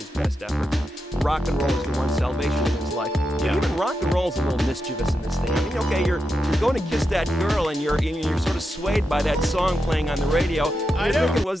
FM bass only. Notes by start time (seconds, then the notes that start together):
0.15 D2
0.49 D2
1.12 F1
1.36 F1
1.60 D2
1.84 D2
2.18 D2
2.42 D2
3.15 D2
3.39 D2
3.63 D2
4.02 D2
4.36 D2
4.99 F1
5.23 F1
5.47 D2
5.71 D2
6.05 D2
6.29 D2
6.54 D2
6.92 D2
7.02 E1
7.26 E2
7.50 E1
7.89 E1
8.23 E2
8.86 G1
9.10 G1
9.34 E1
9.58 E1
9.92 E1
10.16 E1
10.89 E1
11.13 E2
11.37 E1